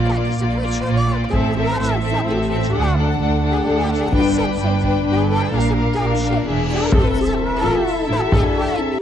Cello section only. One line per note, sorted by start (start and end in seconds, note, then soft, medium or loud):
0.00 0.35 A#2 soft
0.40 0.81 A#2 soft
0.87 1.28 A#2 soft
1.33 1.75 A2 medium
1.80 2.21 A2 soft
2.26 2.68 A2 medium
2.74 3.15 D2 medium
3.19 3.61 D2 soft
3.66 4.08 D2 medium
4.14 4.55 G2 medium
4.61 5.01 G2 medium
5.07 5.48 G2 medium
5.53 5.94 A#2 medium
6.00 6.41 A#2 soft
6.47 6.88 E2 soft
6.93 7.01 A2 medium
7.64 7.72 A2 medium
8.10 8.18 A2 soft
8.33 8.41 A2 medium